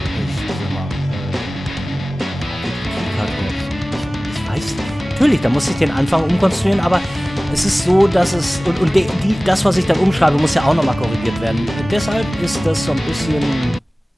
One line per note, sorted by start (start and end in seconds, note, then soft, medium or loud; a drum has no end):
0.05 0.15 F#1 medium
0.05 0.16 F#2 medium
0.05 0.16 C#3 loud
0.05 kick loud
0.05 crash medium
0.17 0.27 F#1 medium
0.17 0.27 F#2 medium
0.17 0.27 C#3 medium
0.28 0.38 F#1 medium
0.28 0.38 F#2 medium
0.28 0.38 C#3 medium
0.38 0.48 G#1 loud
0.38 0.48 G#2 loud
0.38 0.48 D#3 loud
0.38 kick loud
0.48 0.59 F#1 medium
0.48 0.59 F#2 medium
0.48 0.59 C#3 medium
0.48 snare loud
0.48 crash medium
0.60 0.70 F#1 medium
0.60 0.69 F#2 medium
0.60 0.70 C#3 medium
0.71 0.91 F#1 medium
0.71 0.87 F#2 medium
0.71 0.88 C#3 medium
0.90 1.11 F#1 medium
0.90 1.09 F#2 medium
0.90 1.09 C#3 medium
0.90 kick medium
0.90 crash medium
1.13 1.33 F#1 medium
1.13 1.30 F#2 medium
1.13 1.30 C#3 medium
1.33 1.45 B1 loud
1.33 1.44 B2 medium
1.33 1.45 F#3 loud
1.33 snare loud
1.33 crash medium
1.46 1.55 F#1 medium
1.46 1.55 F#2 medium
1.46 1.56 C#3 medium
1.56 1.66 F#1 medium
1.56 1.66 F#2 medium
1.56 1.67 C#3 medium
1.66 1.76 F#1 loud
1.66 1.76 F#2 medium
1.66 1.77 C#3 medium
1.66 kick loud
1.77 1.87 F#1 medium
1.77 1.87 F#2 medium
1.77 1.87 C#3 medium
1.77 kick loud
1.77 crash medium
1.88 1.98 F#1 medium
1.88 1.98 F#2 medium
1.88 1.99 C#3 medium
1.99 2.19 F#1 medium
1.99 2.16 F#2 medium
1.99 2.16 C#3 medium
2.19 2.31 F#2 medium
2.19 2.31 F#3 loud
2.19 2.31 C#4 loud
2.19 snare loud
2.19 crash medium
2.31 2.41 F#1 medium
2.31 2.42 F#2 medium
2.31 2.41 C#3 medium
2.41 2.62 E2 loud
2.41 2.62 E3 medium
2.41 2.63 B3 loud
2.41 2.63 E4 medium
2.41 kick loud
2.63 2.84 B1 medium
2.63 2.84 B2 medium
2.63 2.84 F#3 loud
2.63 2.85 B3 loud
2.63 snare medium
2.84 3.05 F#1 medium
2.84 3.04 F#2 medium
2.84 3.05 C#3 medium
2.84 3.06 F#3 medium
2.84 3.06 A3 loud
2.84 kick medium
2.97 snare medium
3.05 3.27 E1 medium
3.05 3.26 E2 medium
3.05 3.26 B2 loud
3.05 3.27 E3 medium
3.05 3.29 A3 medium
3.05 mid tom medium
3.27 3.38 D2 medium
3.27 3.37 D3 loud
3.27 3.37 A3 loud
3.27 3.49 B3 medium
3.27 kick loud
3.38 3.49 F#1 medium
3.38 3.48 F#2 medium
3.38 3.48 C#3 medium
3.38 floor tom medium
3.49 3.80 C#1 medium
3.49 3.58 C#2 medium
3.49 3.57 G#2 loud
3.49 3.59 C#3 loud
3.49 3.72 C#4 medium
3.49 kick medium
3.49 ride bell medium
3.59 3.70 C#2 medium
3.59 3.69 G#2 medium
3.59 kick medium
3.71 3.80 C#2 medium
3.71 3.80 G#2 medium
3.71 4.36 D4 medium
3.71 kick medium
3.81 3.92 C#2 medium
3.81 3.92 G#2 medium
3.81 kick medium
3.92 4.08 C#1 medium
3.92 4.12 C#2 medium
3.92 4.12 G#2 medium
3.92 kick loud
3.92 snare loud
3.92 ride bell medium
4.03 kick medium
4.14 4.29 C#1 medium
4.14 4.24 C#2 medium
4.14 4.23 G#2 medium
4.14 kick medium
4.25 4.34 C#2 medium
4.25 4.34 G#2 medium
4.25 kick medium
4.35 4.51 C#1 loud
4.35 4.55 C#2 medium
4.35 4.55 G#2 medium
4.35 4.78 E4 loud
4.35 kick medium
4.35 ride bell medium
4.46 kick medium
4.56 4.73 C#1 medium
4.56 4.67 C#2 medium
4.56 4.66 G#2 medium
4.56 kick medium
4.68 4.78 C#2 medium
4.68 4.77 G#2 medium
4.68 kick medium
4.77 4.94 C#1 medium
4.77 4.98 C#2 medium
4.77 4.98 G#2 medium
4.77 5.00 D4 medium
4.77 kick medium
4.77 snare loud
4.77 ride bell medium
4.89 kick medium
5.00 5.15 C#1 medium
5.00 5.10 C#2 medium
5.00 5.09 G#2 medium
5.00 5.22 C#4 medium
5.00 kick medium
5.11 5.20 C#2 medium
5.11 5.20 G#2 medium
5.11 kick medium
5.21 5.37 C#1 medium
5.21 5.30 C#2 medium
5.21 5.30 G#2 medium
5.21 5.43 D4 loud
5.21 kick medium
5.21 ride bell medium
5.31 5.42 C#2 medium
5.31 5.41 G#2 medium
5.31 kick medium
5.42 5.59 C#1 loud
5.42 5.53 C#2 medium
5.42 5.52 G#2 medium
5.42 6.25 C#4 loud
5.42 kick medium
5.54 5.64 C#2 medium
5.54 5.64 G#2 medium
5.54 kick medium
5.65 5.80 C#1 medium
5.65 5.84 C#2 medium
5.65 5.84 G#2 medium
5.65 kick medium
5.65 snare loud
5.65 ride bell medium
5.76 kick medium
5.86 6.02 C#1 medium
5.86 5.97 C#2 medium
5.86 5.97 G#2 medium
5.86 kick medium
5.97 6.08 C#2 medium
5.97 6.08 G#2 medium
5.97 kick medium
6.08 6.23 C#1 medium
6.08 6.27 C#2 medium
6.08 6.28 G#2 medium
6.08 kick medium
6.08 ride bell medium
6.19 kick medium
6.30 6.45 G#1 medium
6.30 6.40 C#2 medium
6.30 6.40 G#2 medium
6.30 6.72 A3 medium
6.30 kick medium
6.40 6.50 C#2 medium
6.40 6.50 G#2 medium
6.40 kick medium
6.51 6.66 C#1 medium
6.51 6.70 C#2 medium
6.51 6.70 G#2 medium
6.51 kick medium
6.51 snare loud
6.51 ride bell medium
6.62 kick medium
6.72 6.88 G#1 medium
6.72 6.83 C#2 medium
6.72 6.82 G#2 medium
6.72 6.92 B3 medium
6.72 kick medium
6.83 6.93 C#2 medium
6.83 6.94 G#2 medium
6.83 kick medium
6.94 7.25 F#1 medium
6.94 7.03 F#2 medium
6.94 7.03 C#3 loud
6.94 7.04 F#3 loud
6.94 7.15 C#4 loud
6.94 kick medium
6.94 crash medium
7.04 7.15 F#2 medium
7.04 7.14 C#3 medium
7.04 kick medium
7.15 7.26 F#2 medium
7.15 7.26 C#3 medium
7.15 7.79 D4 loud
7.15 kick medium
7.26 7.36 F#2 medium
7.26 7.37 C#3 medium
7.26 kick medium
7.37 7.52 F#1 medium
7.37 7.56 F#2 medium
7.37 7.57 C#3 medium
7.37 kick loud
7.37 snare loud
7.37 ride bell medium
7.47 kick medium
7.58 7.74 F#1 medium
7.58 7.68 F#2 medium
7.58 7.68 C#3 medium
7.58 kick medium
7.69 7.78 F#2 medium
7.69 7.79 C#3 medium
7.69 kick medium
7.79 7.95 F#1 loud
7.79 7.99 F#2 medium
7.79 7.99 C#3 medium
7.79 8.22 E4 loud
7.79 kick medium
7.79 ride bell medium
7.90 kick medium
8.00 8.17 F#1 loud
8.00 8.10 F#2 medium
8.00 8.10 C#3 medium
8.00 kick medium
8.11 8.20 F#2 medium
8.11 8.21 C#3 medium
8.11 kick medium
8.21 8.38 F#1 medium
8.21 8.42 F#2 medium
8.21 8.41 C#3 medium
8.21 8.43 D4 loud
8.21 kick medium
8.21 snare loud
8.21 ride bell medium
8.33 kick medium
8.43 8.60 F#1 loud
8.43 8.52 F#2 medium
8.43 8.53 C#3 medium
8.43 8.66 C#4 medium
8.43 kick medium
8.54 8.63 F#2 medium
8.54 8.64 C#3 medium
8.54 kick medium
8.64 8.81 F#1 loud
8.64 8.75 F#2 medium
8.64 8.74 C#3 medium
8.64 8.87 B3 loud
8.64 kick medium
8.64 ride bell medium
8.75 8.86 F#2 medium
8.75 8.86 C#3 medium
8.75 kick medium
8.87 9.03 F#1 medium
8.87 8.97 F#2 medium
8.87 8.97 C#3 medium
8.87 9.43 A3 medium
8.87 kick loud
8.98 9.08 F#2 medium
8.98 9.08 C#3 medium
8.98 kick medium
9.08 9.25 F#1 medium
9.08 9.29 F#2 medium
9.08 9.29 C#3 medium
9.08 kick medium
9.08 snare loud
9.08 ride bell medium
9.19 kick medium
9.30 9.46 F#1 medium
9.30 9.41 F#2 medium
9.30 9.41 C#3 medium
9.30 kick medium
9.41 9.51 F#2 medium
9.41 9.52 C#3 medium
9.41 9.70 G#3 medium
9.41 kick medium
9.51 9.68 F#1 loud
9.51 9.72 F#2 medium
9.51 9.72 C#3 medium
9.51 kick medium
9.51 ride bell medium
9.63 kick medium
9.73 9.90 C#2 medium
9.73 9.84 F#2 medium
9.73 9.83 C#3 medium
9.73 10.18 A3 loud
9.73 kick medium
9.84 9.95 F#2 medium
9.84 9.96 C#3 medium
9.84 kick medium
9.94 10.11 F#1 medium
9.94 10.15 F#2 medium
9.94 10.16 C#3 medium
9.94 kick medium
9.94 snare loud
9.94 ride bell medium
10.06 kick medium
10.17 10.33 B1 medium
10.17 10.27 F#2 medium
10.17 10.27 C#3 medium
10.17 10.40 B3 medium
10.17 kick medium
10.28 10.38 F#2 medium
10.28 10.39 C#3 medium
10.28 kick medium
10.38 10.70 C#1 medium
10.38 10.48 C#2 loud
10.38 10.49 G#2 loud
10.38 10.49 C#3 loud
10.38 10.60 C#4 loud
10.38 kick medium
10.38 crash medium
10.49 10.60 C#2 medium
10.49 10.59 G#2 medium
10.49 kick medium
10.60 10.71 C#2 medium
10.60 10.70 G#2 medium
10.60 10.71 C#4 loud
10.60 kick medium
10.71 10.81 C#2 medium
10.71 10.81 G#2 medium
10.71 11.24 D4 loud
10.71 kick medium
10.82 10.98 C#1 medium
10.82 11.01 C#2 medium
10.82 11.02 G#2 medium
10.82 kick medium
10.82 snare loud
10.82 ride bell medium
10.93 kick medium
11.03 11.20 C#1 medium
11.03 11.14 C#2 medium
11.03 11.14 G#2 medium
11.03 kick medium
11.14 11.24 C#2 medium
11.14 11.25 G#2 medium
11.14 kick medium
11.25 11.41 C#1 medium
11.25 11.45 C#2 medium
11.25 11.45 G#2 medium
11.25 11.68 E4 medium
11.25 kick medium
11.25 ride bell medium
11.36 kick medium
11.47 11.62 C#1 medium
11.47 11.57 C#2 medium
11.47 11.57 G#2 medium
11.47 kick medium
11.57 11.68 C#2 medium
11.57 11.68 G#2 medium
11.57 kick medium
11.67 11.84 C#1 medium
11.67 11.88 C#2 medium
11.67 11.88 G#2 medium
11.67 11.89 D4 medium
11.67 kick medium
11.67 snare loud
11.67 ride bell medium
11.79 kick medium
11.90 12.06 C#1 medium
11.90 12.00 C#2 medium
11.90 12.00 G#2 medium
11.90 12.13 C#4 medium
11.90 kick medium
12.01 12.10 C#2 medium
12.01 12.11 G#2 medium
12.01 kick medium
12.11 12.27 C#1 medium
12.11 12.22 C#2 medium
12.11 12.21 G#2 medium
12.11 12.33 D4 loud
12.11 kick medium
12.11 ride bell medium
12.22 12.31 C#2 medium
12.22 12.31 G#2 medium
12.22 kick medium
12.33 12.49 C#1 medium
12.33 12.43 C#2 medium
12.33 12.42 G#2 medium
12.33 13.00 C#4 medium
12.33 kick medium
12.44 12.53 C#2 medium
12.44 12.54 G#2 medium
12.44 kick medium
12.54 12.70 C#1 medium
12.54 12.74 C#2 medium
12.54 12.74 G#2 medium
12.54 kick medium
12.54 snare loud
12.54 ride bell medium
12.66 kick medium
12.76 12.92 C#1 loud
12.76 12.87 C#2 medium
12.76 12.86 G#2 medium
12.76 kick medium
12.87 12.96 C#2 medium
12.87 12.97 G#2 medium
12.87 kick medium
12.97 13.14 A1 medium
12.97 13.18 A2 medium
12.97 13.18 E3 loud
12.97 13.18 A3 medium
12.97 13.18 B3 medium
12.97 kick medium
12.97 ride bell medium
13.09 kick medium
13.19 13.35 E2 medium
13.19 13.30 A2 medium
13.19 13.30 E3 medium
13.19 13.62 A3 medium
13.19 kick medium
13.31 13.40 A2 medium
13.31 13.41 E3 medium
13.31 kick medium
13.41 13.57 A1 medium
13.41 13.62 A2 medium
13.41 13.62 E3 loud
13.41 13.62 A3 loud
13.41 kick medium
13.41 snare loud
13.41 ride bell medium
13.52 kick medium
13.62 13.79 B1 medium
13.62 13.74 A2 medium
13.62 13.73 E3 medium
13.62 13.79 B3 medium
13.62 kick medium
13.74 13.79 A2 medium
13.74 13.79 E3 medium
13.74 kick medium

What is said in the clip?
ich sag mal, äh, wo hat die die Keycard her? Ich, ich, ich weiß nicht. Natürlich, da muss ich den Anfang umkonstruieren, aber es ist so, dass es, und, und de, die, das, was ich dann umschreibe, muss ja auch nochmal korrigiert werden. Äh, deshalb ist das so ein bisschen,